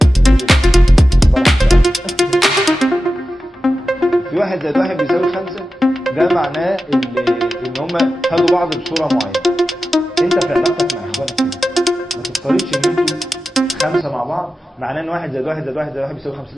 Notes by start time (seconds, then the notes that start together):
0.01 kick, closed hi-hat
0.15 F1, closed hi-hat
0.25 G#1 C4, closed hi-hat
0.39 closed hi-hat
0.50 C5, kick, clap, closed hi-hat
0.64 F1 F4, closed hi-hat
0.74 F1 F4, closed hi-hat
0.88 F1, closed hi-hat
0.98 kick, closed hi-hat
1.12 F1, closed hi-hat
1.22 F1, kick, closed hi-hat
1.36 C4
1.46 kick, clap, closed hi-hat
1.60 D#1 C5, closed hi-hat
1.71 F1 F4, closed hi-hat
1.84 F4, closed hi-hat
1.95 closed hi-hat
2.09 closed hi-hat
2.19 F4, closed hi-hat
2.33 F4, closed hi-hat
2.43 G4, clap, closed hi-hat
2.57 G4, closed hi-hat
2.67 D#4, closed hi-hat
2.81 C4, closed hi-hat
2.91 F4, closed hi-hat
3.05 F4, closed hi-hat
3.16 closed hi-hat
3.40 closed hi-hat
3.54 closed hi-hat
3.64 C4, closed hi-hat
3.78 closed hi-hat
3.88 C5, closed hi-hat
4.02 F4, closed hi-hat
4.13 F4, closed hi-hat
4.37 closed hi-hat
4.51 closed hi-hat
4.61 closed hi-hat
4.75 C4
4.85 closed hi-hat
4.99 C5, closed hi-hat
5.09 F4, closed hi-hat
5.23 F4
5.33 closed hi-hat
5.47 closed hi-hat
5.58 closed hi-hat
5.72 closed hi-hat
5.82 C4, closed hi-hat
5.96 closed hi-hat
6.06 C5, closed hi-hat
6.20 F4
6.30 F4, closed hi-hat
6.44 closed hi-hat
6.54 closed hi-hat
6.79 closed hi-hat
6.92 C4, closed hi-hat
7.03 closed hi-hat
7.17 C5
7.27 F4, closed hi-hat
7.41 F4, closed hi-hat
7.51 closed hi-hat
7.65 closed hi-hat
7.75 closed hi-hat
7.89 closed hi-hat
8.00 C4, closed hi-hat
8.24 C5, closed hi-hat
8.38 F4, closed hi-hat
8.48 F4, closed hi-hat
8.72 closed hi-hat
8.86 closed hi-hat
8.96 closed hi-hat
9.10 C4, closed hi-hat
9.21 closed hi-hat
9.34 C5, closed hi-hat
9.45 F4, closed hi-hat
9.59 F4, closed hi-hat
9.69 closed hi-hat
9.83 closed hi-hat
9.93 D#4, closed hi-hat
10.17 F4, closed hi-hat
10.31 F4, closed hi-hat
10.41 F4, closed hi-hat
10.55 F4
10.66 F4, closed hi-hat
10.80 F4, closed hi-hat
10.90 closed hi-hat
11.14 closed hi-hat
11.28 closed hi-hat
11.38 C4, closed hi-hat
11.52 closed hi-hat
11.63 C5, closed hi-hat
11.76 F4, closed hi-hat
11.87 F4, closed hi-hat
12.11 closed hi-hat
12.25 closed hi-hat
12.35 closed hi-hat
12.49 C4
12.59 closed hi-hat
12.73 C5, closed hi-hat
12.84 F4, closed hi-hat
12.97 F4
13.08 closed hi-hat
13.22 closed hi-hat
13.32 closed hi-hat
13.46 closed hi-hat
13.56 C4, closed hi-hat
13.70 closed hi-hat
13.80 C5, closed hi-hat
13.94 F4